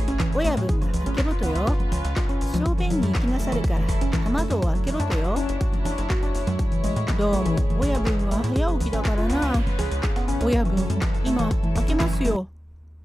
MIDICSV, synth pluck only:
0, 0, Header, 1, 2, 480
1, 0, Start_track
1, 0, Key_signature, 3, "minor"
1, 0, Tempo, 491803
1, 673, Time_signature, 4, 2, 24, 8
1, 12067, End_track
2, 0, Start_track
2, 0, Title_t, "Synth pluck"
2, 0, Program_c, 0, 84
2, 77, Note_on_c, 0, 61, 76
2, 126, Note_off_c, 0, 61, 0
2, 193, Note_on_c, 0, 52, 105
2, 225, Note_off_c, 0, 52, 0
2, 433, Note_on_c, 0, 57, 80
2, 512, Note_off_c, 0, 57, 0
2, 673, Note_on_c, 0, 68, 84
2, 726, Note_off_c, 0, 68, 0
2, 797, Note_on_c, 0, 53, 74
2, 827, Note_off_c, 0, 53, 0
2, 1037, Note_on_c, 0, 61, 76
2, 1086, Note_off_c, 0, 61, 0
2, 1277, Note_on_c, 0, 65, 76
2, 1327, Note_off_c, 0, 65, 0
2, 1394, Note_on_c, 0, 59, 74
2, 1446, Note_off_c, 0, 59, 0
2, 1634, Note_on_c, 0, 65, 86
2, 1686, Note_off_c, 0, 65, 0
2, 1873, Note_on_c, 0, 61, 76
2, 1905, Note_off_c, 0, 61, 0
2, 2114, Note_on_c, 0, 65, 109
2, 2145, Note_off_c, 0, 65, 0
2, 2237, Note_on_c, 0, 61, 104
2, 2267, Note_off_c, 0, 61, 0
2, 2477, Note_on_c, 0, 53, 105
2, 2507, Note_off_c, 0, 53, 0
2, 2717, Note_on_c, 0, 52, 101
2, 2747, Note_off_c, 0, 52, 0
2, 2834, Note_on_c, 0, 54, 99
2, 2912, Note_off_c, 0, 54, 0
2, 3074, Note_on_c, 0, 52, 102
2, 3105, Note_off_c, 0, 52, 0
2, 3314, Note_on_c, 0, 57, 74
2, 3392, Note_off_c, 0, 57, 0
2, 3437, Note_on_c, 0, 52, 82
2, 3511, Note_off_c, 0, 52, 0
2, 3678, Note_on_c, 0, 52, 104
2, 3727, Note_off_c, 0, 52, 0
2, 3918, Note_on_c, 0, 61, 81
2, 3967, Note_off_c, 0, 61, 0
2, 4034, Note_on_c, 0, 52, 106
2, 4065, Note_off_c, 0, 52, 0
2, 4274, Note_on_c, 0, 57, 78
2, 4352, Note_off_c, 0, 57, 0
2, 4514, Note_on_c, 0, 69, 85
2, 4566, Note_off_c, 0, 69, 0
2, 4637, Note_on_c, 0, 54, 79
2, 4667, Note_off_c, 0, 54, 0
2, 4877, Note_on_c, 0, 62, 77
2, 4926, Note_off_c, 0, 62, 0
2, 5117, Note_on_c, 0, 66, 75
2, 5166, Note_off_c, 0, 66, 0
2, 5234, Note_on_c, 0, 61, 79
2, 5286, Note_off_c, 0, 61, 0
2, 5474, Note_on_c, 0, 66, 86
2, 5526, Note_off_c, 0, 66, 0
2, 5714, Note_on_c, 0, 62, 77
2, 5745, Note_off_c, 0, 62, 0
2, 5954, Note_on_c, 0, 66, 104
2, 5985, Note_off_c, 0, 66, 0
2, 6077, Note_on_c, 0, 62, 101
2, 6107, Note_off_c, 0, 62, 0
2, 6317, Note_on_c, 0, 54, 102
2, 6347, Note_off_c, 0, 54, 0
2, 6557, Note_on_c, 0, 52, 100
2, 6586, Note_off_c, 0, 52, 0
2, 6673, Note_on_c, 0, 56, 100
2, 6752, Note_off_c, 0, 56, 0
2, 6913, Note_on_c, 0, 52, 104
2, 6945, Note_off_c, 0, 52, 0
2, 7153, Note_on_c, 0, 57, 75
2, 7232, Note_off_c, 0, 57, 0
2, 7277, Note_on_c, 0, 52, 82
2, 7351, Note_off_c, 0, 52, 0
2, 7517, Note_on_c, 0, 52, 104
2, 7566, Note_off_c, 0, 52, 0
2, 7757, Note_on_c, 0, 61, 78
2, 7806, Note_off_c, 0, 61, 0
2, 7873, Note_on_c, 0, 52, 108
2, 7905, Note_off_c, 0, 52, 0
2, 8113, Note_on_c, 0, 57, 81
2, 8192, Note_off_c, 0, 57, 0
2, 8353, Note_on_c, 0, 68, 82
2, 8406, Note_off_c, 0, 68, 0
2, 8477, Note_on_c, 0, 53, 78
2, 8506, Note_off_c, 0, 53, 0
2, 8717, Note_on_c, 0, 61, 75
2, 8766, Note_off_c, 0, 61, 0
2, 8957, Note_on_c, 0, 65, 77
2, 9006, Note_off_c, 0, 65, 0
2, 9073, Note_on_c, 0, 59, 76
2, 9126, Note_off_c, 0, 59, 0
2, 9313, Note_on_c, 0, 65, 84
2, 9366, Note_off_c, 0, 65, 0
2, 9553, Note_on_c, 0, 68, 101
2, 9585, Note_off_c, 0, 68, 0
2, 9793, Note_on_c, 0, 68, 85
2, 9846, Note_off_c, 0, 68, 0
2, 9917, Note_on_c, 0, 59, 104
2, 9966, Note_off_c, 0, 59, 0
2, 10033, Note_on_c, 0, 61, 108
2, 10112, Note_off_c, 0, 61, 0
2, 10157, Note_on_c, 0, 61, 100
2, 10187, Note_off_c, 0, 61, 0
2, 10397, Note_on_c, 0, 52, 100
2, 10427, Note_off_c, 0, 52, 0
2, 10514, Note_on_c, 0, 54, 103
2, 10592, Note_off_c, 0, 54, 0
2, 10754, Note_on_c, 0, 52, 108
2, 10785, Note_off_c, 0, 52, 0
2, 10993, Note_on_c, 0, 57, 74
2, 11072, Note_off_c, 0, 57, 0
2, 11117, Note_on_c, 0, 52, 81
2, 11191, Note_off_c, 0, 52, 0
2, 11357, Note_on_c, 0, 52, 107
2, 11406, Note_off_c, 0, 52, 0
2, 11597, Note_on_c, 0, 61, 77
2, 11647, Note_off_c, 0, 61, 0
2, 11713, Note_on_c, 0, 52, 105
2, 11745, Note_off_c, 0, 52, 0
2, 11953, Note_on_c, 0, 57, 77
2, 12032, Note_off_c, 0, 57, 0
2, 12067, End_track
0, 0, End_of_file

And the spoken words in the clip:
親分が開けろとよ。小便に行きなさるから雨戸を開けろとよ。どうも親分は早起きだからな。親分今開けますよ。